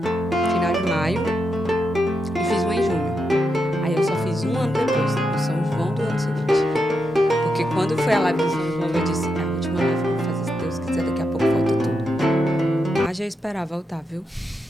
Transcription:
0.03 0.83 F2 medium
0.03 0.43 A3 soft
0.03 0.72 A4 medium
0.32 0.71 F4 medium
0.43 1.24 A3 medium
0.74 0.81 D5 medium
0.83 1.64 F2 medium
0.83 1.13 D5 medium
1.16 1.27 A#4 medium
1.25 1.52 A3 medium
1.25 1.67 A4 medium
1.53 1.98 A3 soft
1.65 2.45 F2 medium
1.65 1.94 A4 medium
1.95 2.49 G4 medium
2.07 3.30 A3 medium
2.35 3.30 F4 medium
2.47 3.31 F2 medium
2.47 2.77 A4 medium
2.77 2.90 G4 medium
2.90 3.17 A#2 soft
2.90 3.32 A4 medium
3.17 3.31 C3 soft
3.30 4.53 D3 medium
3.30 3.72 F3 soft
3.30 4.41 C4 soft
3.30 4.95 D4 soft
3.30 3.46 G4 medium
3.55 3.96 A4 medium
3.73 6.49 F3 medium
3.97 4.06 G4 medium
4.08 4.74 A4 medium
4.15 4.92 A2 medium
4.43 4.93 C4 soft
4.54 4.80 D3 medium
4.75 4.88 A4 medium
4.81 4.93 C3 medium
4.88 5.16 C5 loud
4.93 5.32 A#2 medium
4.93 5.32 D3 soft
4.93 5.98 G#3 soft
4.93 6.51 C4 soft
5.17 6.10 G#4 medium
5.33 6.08 D3 medium
5.72 6.11 A#2 medium
5.99 6.50 G#3 soft
6.10 6.48 D3 medium
6.49 7.70 D#3 medium
6.49 6.89 A#3 medium
6.49 7.58 D4 medium
6.49 6.75 G4 medium
6.75 7.15 A4 loud
6.90 8.09 A#3 medium
7.15 7.29 G4 loud
7.30 7.97 A#2 medium
7.30 7.98 A#4 loud
7.59 8.10 D4 soft
7.71 7.98 D#3 medium
7.98 8.11 D3 medium
7.98 8.05 A4 loud
8.11 8.52 C3 medium
8.11 8.51 D#3 soft
8.11 8.92 A#3 soft
8.11 8.80 D#4 medium
8.11 8.39 A4 medium
8.39 8.93 A#4 medium
8.52 8.93 D#3 medium
8.81 8.92 D#4 soft
8.94 9.77 F2 medium
8.94 9.35 F3 medium
8.94 9.63 D#4 medium
8.94 9.22 A4 medium
9.23 9.76 A4 medium
9.36 9.75 F3 medium
9.64 9.75 D#4 medium
9.77 10.59 A#2 medium
9.77 10.18 F3 medium
9.77 10.86 C4 medium
9.77 10.46 D4 medium
9.77 10.03 G4 medium
10.04 11.39 G4 medium
10.19 10.98 F3 medium
10.47 11.39 D4 medium
10.59 11.39 F2 medium
10.88 11.39 C4 medium
11.00 11.38 F3 medium
11.39 12.18 A2 medium
11.39 12.18 C4 medium
11.39 12.19 E4 medium
11.39 11.65 G4 medium
11.66 12.18 G4 medium
11.80 12.06 B2 medium
12.06 12.19 C3 medium
12.19 12.97 D3 medium
12.19 12.59 F#3 medium
12.19 12.97 C4 medium
12.19 12.98 E4 medium
12.19 12.46 A4 medium
12.47 12.95 A4 medium
12.59 12.85 E3 medium
12.85 12.98 F#3 medium
12.95 13.06 G2 medium
12.95 13.06 G3 medium
12.95 13.06 B3 medium
12.95 13.06 G4 loud
13.00 13.06 D4 medium

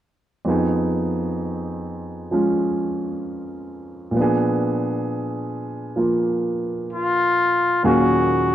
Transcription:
0.45 4.14 F2 soft
0.45 2.30 F3 soft
0.45 4.15 B3 soft
0.45 4.15 D#4 soft
0.50 4.16 G#4 soft
2.31 4.12 F3 soft
2.31 4.15 G#3 soft
2.31 4.15 C#4 soft
2.31 4.16 F4 soft
4.11 7.81 A#2 soft
4.11 5.94 F3 soft
4.16 7.84 B3 soft
4.16 7.85 D4 soft
4.21 7.84 G#4 soft
5.96 7.82 F3 soft
5.96 7.83 A#3 soft
5.96 7.84 F4 soft
6.93 7.80 F4 medium
7.83 8.54 D#2 soft
7.83 8.54 A#2 soft
7.83 8.54 F#3 soft
7.83 8.54 C#4 soft
7.83 8.54 F#4 medium
7.83 8.54 G#4 soft
7.83 8.54 F5 soft

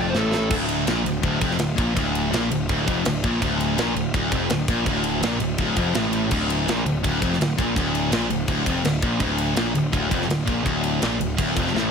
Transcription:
0.00 0.13 F1 loud
0.00 0.14 F2 loud
0.00 0.10 D5 loud
0.10 0.18 C5 loud
0.15 0.49 A1 loud
0.15 0.50 A2 loud
0.15 0.52 A4 loud
0.15 snare medium
0.34 snare medium
0.50 0.84 D1 medium
0.50 0.86 D2 loud
0.50 kick loud
0.50 crash loud
0.69 ride medium
0.87 1.04 A#1 loud
0.87 1.04 A#2 medium
0.87 snare loud
0.87 ride loud
1.04 1.22 D1 medium
1.04 1.19 D2 medium
1.04 ride medium
1.22 1.41 D1 medium
1.22 1.40 D2 loud
1.22 kick loud
1.22 ride loud
1.41 1.58 F1 medium
1.41 1.58 F2 loud
1.41 kick loud
1.41 ride medium
1.51 snare soft
1.59 1.77 D1 medium
1.59 1.74 D2 medium
1.59 snare loud
1.59 ride loud
1.75 1.95 A#1 medium
1.75 1.94 A#2 loud
1.75 kick loud
1.75 ride medium
1.95 2.31 D1 loud
1.95 2.31 D2 loud
1.95 kick loud
1.95 ride loud
2.15 ride medium
2.31 2.50 A#1 loud
2.31 2.50 A#2 loud
2.31 snare loud
2.31 ride loud
2.50 2.68 D1 medium
2.50 2.65 D2 medium
2.50 ride medium
2.69 2.86 D1 loud
2.69 2.87 D2 loud
2.69 kick loud
2.69 ride loud
2.87 3.04 F1 loud
2.87 3.05 F2 loud
2.87 kick loud
2.87 ride medium
3.05 3.22 D1 medium
3.05 3.20 D2 medium
3.05 snare loud
3.05 ride loud
3.24 3.41 A#1 medium
3.24 3.41 A#2 medium
3.24 kick loud
3.24 ride medium
3.42 3.76 D1 loud
3.42 3.77 D2 loud
3.42 kick loud
3.42 ride loud
3.60 ride medium
3.78 3.95 A#1 loud
3.78 3.95 A#2 loud
3.78 snare loud
3.78 ride loud
3.96 4.13 D1 medium
3.96 4.11 D2 medium
3.96 ride medium
4.14 4.31 D1 loud
4.14 4.32 D2 loud
4.14 kick loud
4.14 ride medium
4.32 4.49 F1 loud
4.32 4.50 F2 loud
4.32 kick loud
4.32 ride medium
4.50 4.67 D1 medium
4.50 4.65 D2 medium
4.50 snare loud
4.50 ride loud
4.68 4.85 A#1 loud
4.68 4.86 A#2 medium
4.68 kick loud
4.68 ride medium
4.86 5.20 D1 loud
4.86 5.22 D2 loud
4.86 kick loud
4.86 ride loud
5.04 ride medium
5.21 5.39 A#1 loud
5.21 5.40 A#2 loud
5.21 snare loud
5.21 ride loud
5.40 5.57 D1 medium
5.40 5.55 D2 medium
5.40 ride medium
5.58 5.76 D1 loud
5.58 5.76 D2 loud
5.58 kick loud
5.58 ride loud
5.76 5.94 F1 loud
5.76 5.94 F2 loud
5.76 kick loud
5.76 ride medium
5.94 6.29 A1 loud
5.94 6.31 A2 loud
5.94 snare loud
5.94 ride loud
6.13 ride medium
6.31 6.66 D1 loud
6.31 6.67 D2 loud
6.31 kick loud
6.31 crash loud
6.50 ride medium
6.67 6.85 A#1 loud
6.67 6.85 A#2 loud
6.67 snare loud
6.67 ride loud
6.85 7.02 D1 medium
6.85 7.00 D2 medium
6.85 ride medium
7.03 7.21 D1 loud
7.03 7.21 D2 loud
7.03 kick loud
7.03 ride loud
7.21 7.39 F1 loud
7.21 7.39 F2 loud
7.21 kick loud
7.21 ride medium
7.33 snare soft
7.40 7.57 D1 medium
7.40 7.54 D2 medium
7.40 snare loud
7.40 ride loud
7.57 7.75 A#1 medium
7.57 7.75 A#2 medium
7.57 kick loud
7.57 ride medium
7.76 8.10 D1 loud
7.76 8.11 D2 loud
7.76 kick loud
7.76 ride loud
7.95 ride medium
8.11 8.29 A#1 loud
8.11 8.29 A#2 loud
8.11 snare loud
8.11 ride loud
8.30 8.47 D1 medium
8.30 8.45 D2 medium
8.30 ride medium
8.47 8.65 D1 medium
8.47 8.66 D2 loud
8.47 kick loud
8.47 ride loud
8.66 8.83 F1 loud
8.66 8.84 F2 loud
8.66 kick loud
8.66 ride loud
8.84 9.01 D1 medium
8.84 8.99 D2 medium
8.84 snare loud
8.84 ride loud
9.02 9.20 A#1 medium
9.02 9.20 A#2 loud
9.02 kick loud
9.02 ride medium
9.20 9.54 D1 loud
9.20 9.56 D2 loud
9.20 kick loud
9.20 ride loud
9.38 ride medium
9.55 9.73 A#1 medium
9.55 9.74 A#2 loud
9.55 snare loud
9.55 ride loud
9.74 9.92 D1 medium
9.74 9.89 D2 medium
9.74 ride medium
9.93 10.10 D1 loud
9.93 10.10 D2 loud
9.93 kick loud
9.93 ride loud
10.10 10.28 F1 loud
10.10 10.28 F2 loud
10.10 kick loud
10.10 ride medium
10.22 snare soft
10.28 10.47 D1 medium
10.28 10.43 D2 medium
10.28 snare loud
10.28 ride loud
10.46 10.65 A#1 loud
10.46 10.64 A#2 loud
10.46 kick loud
10.46 ride medium
10.64 11.00 D1 loud
10.64 11.01 D2 loud
10.64 kick loud
10.64 ride loud
10.84 ride medium
11.01 11.20 A#1 medium
11.01 11.19 A#2 loud
11.01 snare loud
11.01 ride loud
11.20 11.38 D1 medium
11.20 11.34 D2 medium
11.20 ride medium
11.38 11.55 D1 loud
11.38 11.56 D2 loud
11.38 kick loud
11.38 ride loud
11.56 11.73 F1 loud
11.56 11.73 F2 loud
11.56 kick loud
11.56 ride medium
11.67 snare soft
11.74 11.91 A1 loud
11.74 11.91 A2 loud
11.74 snare medium

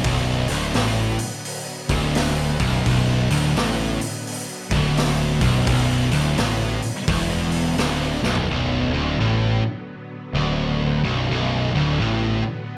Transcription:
0.00 8.45 D3 medium
0.00 8.45 F#3 medium
0.00 8.45 B3 medium
0.00 open hi-hat medium
0.04 0.46 B0 medium
0.04 0.48 B1 loud
0.04 kick loud
0.48 0.73 D1 loud
0.48 0.74 D2 loud
0.48 open hi-hat medium
0.74 1.16 A1 loud
0.74 1.18 A2 loud
0.74 snare loud
0.74 open hi-hat medium
1.19 open hi-hat medium
1.45 open hi-hat medium
1.89 2.56 D1 loud
1.89 2.58 D2 loud
1.89 kick loud
1.89 open hi-hat medium
2.15 snare loud
2.15 open hi-hat medium
2.59 2.84 B0 loud
2.59 2.85 B1 loud
2.59 kick loud
2.59 open hi-hat medium
2.86 3.27 B0 medium
2.86 3.29 B1 loud
2.86 kick loud
2.86 open hi-hat medium
3.29 3.54 D1 loud
3.29 3.55 D2 loud
3.29 open hi-hat medium
3.55 3.97 A1 medium
3.55 3.99 A2 loud
3.55 snare loud
3.55 open hi-hat medium
4.01 open hi-hat medium
4.27 open hi-hat medium
4.70 5.37 D1 medium
4.70 5.40 D2 loud
4.70 kick loud
4.70 open hi-hat medium
4.97 snare loud
4.97 open hi-hat medium
5.41 5.66 B0 loud
5.41 5.66 B1 loud
5.41 kick loud
5.41 open hi-hat medium
5.67 6.08 B0 medium
5.67 6.10 B1 loud
5.67 kick loud
5.67 open hi-hat medium
6.11 6.36 D1 medium
6.11 6.37 D2 loud
6.11 open hi-hat medium
6.37 6.79 A1 loud
6.37 6.80 A2 loud
6.37 snare loud
6.37 open hi-hat medium
6.82 open hi-hat medium
7.08 7.74 E1 loud
7.08 7.77 E2 loud
7.08 kick loud
7.08 open hi-hat medium
7.52 open hi-hat medium
7.77 8.19 D1 loud
7.77 8.21 D2 loud
7.77 snare loud
7.77 open hi-hat medium
8.22 8.47 B0 loud
8.22 8.47 B1 loud
8.22 snare medium
8.35 floor tom loud
8.48 8.89 B0 medium
8.48 8.91 B1 loud
8.48 12.77 D3 medium
8.48 12.77 F#3 medium
8.48 12.77 B3 medium
8.92 9.17 D1 loud
8.92 9.18 D2 loud
9.18 9.60 A1 loud
9.18 9.62 A2 loud
10.33 11.00 D1 loud
10.33 11.03 D2 loud
11.03 11.28 B0 loud
11.03 11.28 B1 loud
11.29 11.71 B0 medium
11.29 11.73 B1 loud
11.73 11.98 D1 loud
11.73 11.99 D2 medium
11.99 12.41 A1 loud
11.99 12.43 A2 loud

